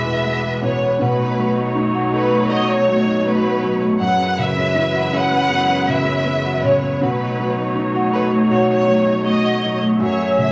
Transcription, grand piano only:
0.00 0.97 E2 medium
0.00 0.62 B2 soft
0.00 0.21 E3 soft
0.00 0.23 G#3 soft
0.00 0.59 B3 soft
0.24 0.98 G#3 soft
0.62 0.98 B2 soft
0.99 3.96 B2 soft
1.37 2.84 F#3 soft
1.75 3.21 D#4 soft
2.13 3.59 A4 soft
2.51 3.24 F#4 soft
2.88 3.62 F#3 soft
3.26 3.98 F#4 soft
3.63 3.99 F#3 soft
4.00 6.96 F#2 medium
4.38 5.84 C#3 soft
4.75 6.21 E3 soft
5.12 6.58 C#4 soft
5.49 6.24 B3 soft
5.88 6.62 C#3 soft
6.26 6.98 B3 soft
6.64 7.00 C#3 soft
7.01 9.97 B2 medium
7.38 8.84 F#3 soft
7.75 9.21 D#4 soft
8.12 9.59 A4 soft
8.50 9.23 F#4 soft
8.88 9.62 F#3 soft
9.25 9.98 F#4 soft
9.63 9.99 F#3 soft
10.00 10.52 F#2 medium
10.38 10.52 C#3 soft

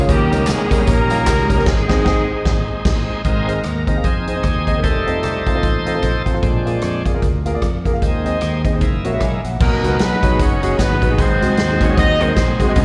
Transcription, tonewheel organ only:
0.09 1.64 D#3 medium
0.09 1.64 A#3 medium
0.09 1.64 C#4 medium
0.09 1.64 D#4 medium
0.09 1.64 A#4 medium
1.67 3.22 G#3 medium
1.67 3.22 C4 medium
1.67 3.22 D#4 medium
3.25 3.53 G#3 soft
3.25 3.53 C4 soft
3.25 3.54 D#4 medium
3.25 4.07 A#4 medium
4.05 4.80 C4 medium
4.05 4.80 D#4 medium
4.05 4.80 G#4 medium
4.83 5.43 G3 medium
4.83 5.43 A3 soft
4.83 6.23 D#4 medium
4.83 6.22 A4 medium
4.83 6.22 C5 medium
6.42 7.02 G#3 soft
6.42 7.03 C4 soft
6.42 7.03 D4 medium
8.02 8.62 G#3 soft
8.02 8.62 C4 soft
8.02 8.62 D#4 soft
8.81 9.41 G#3 soft
8.81 9.41 A#3 soft
8.81 9.41 E4 soft
9.61 11.15 F#3 medium
9.61 11.15 B3 medium
9.61 11.16 D#4 medium
11.17 12.72 F#3 medium
11.17 12.73 G#3 medium
11.17 12.73 C4 medium
11.17 12.72 D#4 medium
11.17 12.73 G#4 medium
12.75 12.85 F3 medium
12.75 12.85 G#3 medium
12.75 12.85 B3 medium
12.75 12.85 C#4 medium
12.75 12.85 G#4 medium

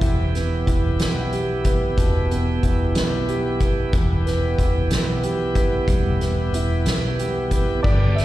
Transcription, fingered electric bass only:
0.01 0.63 E1 medium
0.67 0.98 E1 medium
1.00 1.94 B1 medium
1.98 2.59 E1 loud
2.63 2.94 E1 medium
2.96 3.89 B1 medium
3.93 4.54 E1 loud
4.59 4.89 E1 medium
4.91 5.84 B1 medium
5.88 6.49 E1 loud
6.53 6.84 E1 medium
6.85 7.80 B1 medium
7.84 8.25 G1 loud

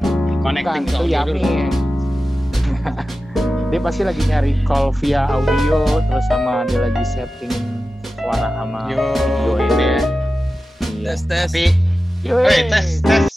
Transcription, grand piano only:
0.03 1.31 F#3 medium
0.03 1.31 G#3 medium
0.03 1.31 C#4 soft
0.03 1.31 F4 medium
1.42 1.68 F#3 medium
1.42 1.68 G#3 medium
1.42 1.68 C#4 medium
1.42 1.68 F4 medium
3.35 3.85 F#3 medium
3.35 3.85 A#3 medium
3.35 3.85 B3 medium
3.35 3.86 D#4 medium
5.29 5.56 G#4 medium
5.48 5.66 B4 medium
5.72 5.85 D#5 medium
5.92 6.15 F5 medium
6.11 6.38 F#5 medium
6.30 6.49 D#5 loud
6.53 6.67 C5 medium
6.75 6.98 C#5 medium
6.96 7.12 F5 medium
8.18 8.32 E5 medium
8.37 8.99 F5 medium
8.97 9.13 D#5 medium
9.19 9.43 C#5 medium
9.39 9.67 F4 medium
9.59 9.78 G#4 medium
9.69 9.95 A#3 medium
9.69 9.95 D4 medium
9.69 9.95 D#4 medium
9.69 9.95 F#4 medium
9.82 9.96 C#5 medium
10.02 12.48 D#5 medium
13.04 13.28 F2 medium
13.04 13.28 G#3 medium
13.04 13.28 C4 medium
13.04 13.28 D#4 medium
13.04 13.28 G4 medium
13.09 13.28 C#4 medium

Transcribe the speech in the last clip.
Connecting bukan, itu. Yamin. dia pasti lagi nyari call via audio, terus sama dia lagi setting suara sama Yo, video nih. gitu ya. Iya. Tes tes. Tapi, Yoi. woi, tes, tes.